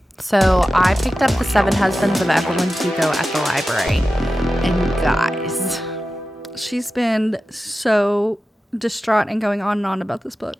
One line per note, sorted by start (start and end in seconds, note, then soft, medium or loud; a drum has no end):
0.41 1.26 E1 medium
0.41 3.85 E3 medium
0.41 3.85 B3 medium
0.41 3.88 E4 medium
0.41 3.85 G4 medium
0.41 kick medium
0.41 snare soft
0.41 closed hi-hat medium
0.41 riser medium
0.48 3.89 G4 medium
0.63 cross-stick medium
0.63 closed hi-hat medium
0.85 kick medium
0.85 snare soft
0.85 closed hi-hat medium
0.96 closed hi-hat medium
0.99 closed hi-hat medium
1.03 closed hi-hat medium
1.14 3.89 B4 medium
1.14 3.89 E5 medium
1.28 1.70 B1 loud
1.28 kick loud
1.28 snare medium
1.28 closed hi-hat medium
1.50 closed hi-hat medium
1.61 cross-stick soft
1.72 2.35 B1 medium
1.72 kick loud
1.72 snare medium
1.72 closed hi-hat medium
1.93 open hi-hat loud
2.15 kick loud
2.15 snare medium
2.15 closed hi-hat medium
2.37 2.57 E2 medium
2.37 snare medium
2.37 closed hi-hat medium
2.58 kick loud
2.58 snare medium
2.58 closed hi-hat medium
2.70 closed hi-hat medium
2.73 closed hi-hat medium
2.77 snare medium
2.77 closed hi-hat medium
3.02 3.44 B1 loud
3.02 kick loud
3.02 snare medium
3.02 closed hi-hat medium
3.13 snare medium
3.24 snare medium
3.24 closed hi-hat medium
3.35 snare medium
3.45 kick loud
3.45 snare loud
3.45 closed hi-hat medium
3.57 snare medium
3.67 3.77 E1 medium
3.67 snare loud
3.67 open hi-hat medium
3.79 3.87 B1 loud
3.79 snare loud
3.89 5.15 E1 medium
3.89 6.91 E3 medium
3.89 6.91 B3 medium
3.89 6.91 E4 medium
3.89 6.91 G4 medium
3.89 kick loud
3.96 6.98 G4 medium
4.02 7.04 B4 medium
4.09 7.11 E5 medium